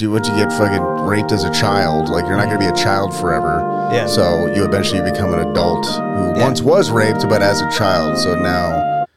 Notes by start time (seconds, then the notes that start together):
0.13 D#2 D#3 A#3 G4 A#4
0.77 C5
1.08 D#3 A#3 G4 A#4
1.41 A#4
1.72 G4
2.05 D2 F3 A#3 F4 A#4
3.00 F3 A#3 F4
3.48 G3
3.96 G#3 A#3 F4 D5
4.60 D#5
4.90 G#3 A#3 F4 D5
5.22 D5
5.56 A#4
5.87 D#2 G3 A#3 D#4 D#5
6.80 G3 A#3 D#4 A#4
7.76 D#2 D#5
8.08 G#3 C4 F4
8.39 G#3 C4 F4
8.70 D2 F5
9.00 G#3 B3 F4